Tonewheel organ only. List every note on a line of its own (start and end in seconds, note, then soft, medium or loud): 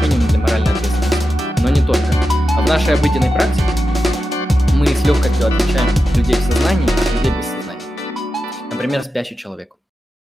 0.66 0.78 D4 medium
0.66 0.78 E4 medium
0.66 0.78 G4 medium
1.12 1.19 D4 medium
1.12 1.19 E4 medium
1.12 1.19 G4 medium
1.39 1.52 D4 loud
1.39 1.52 E4 medium
1.39 1.51 G4 loud
2.12 2.25 D4 medium
2.12 2.25 F#4 medium
2.12 2.25 C5 medium
2.58 2.66 D4 medium
2.58 2.66 F#4 medium
2.58 2.66 C5 medium
2.85 2.98 D4 loud
2.85 2.98 F#4 medium
2.85 2.98 C5 loud
3.59 3.71 D4 medium
3.59 3.71 F#4 medium
3.59 3.71 C5 medium
4.05 4.12 D4 medium
4.05 4.12 F#4 medium
4.05 4.12 C5 medium
4.32 4.44 D4 medium
4.32 4.44 F#4 medium
4.32 4.44 C5 loud
5.05 5.17 D4 medium
5.05 5.17 E4 medium
5.05 5.17 F#4 medium
5.05 5.17 B4 medium
5.51 5.58 D4 medium
5.51 5.58 E4 medium
5.51 5.58 F#4 medium
5.51 5.58 B4 medium
5.78 5.90 D4 loud
5.78 5.90 E4 medium
5.78 5.90 F#4 medium
5.78 5.90 B4 loud
6.51 6.64 D#4 medium
6.51 6.64 F#4 medium
6.51 6.64 A#4 medium
6.88 7.22 D#4 medium
6.88 7.22 F#4 medium
6.88 7.22 A#4 medium
7.24 7.61 B3 loud
7.24 7.61 D4 medium
7.24 7.61 A4 loud
7.97 8.10 D4 medium
7.97 8.10 A4 medium
7.97 8.10 B4 medium
8.44 8.51 D4 medium
8.44 8.51 A4 medium
8.44 8.51 B4 medium
8.71 8.83 D4 medium
8.71 8.83 A4 medium
8.71 8.83 B4 loud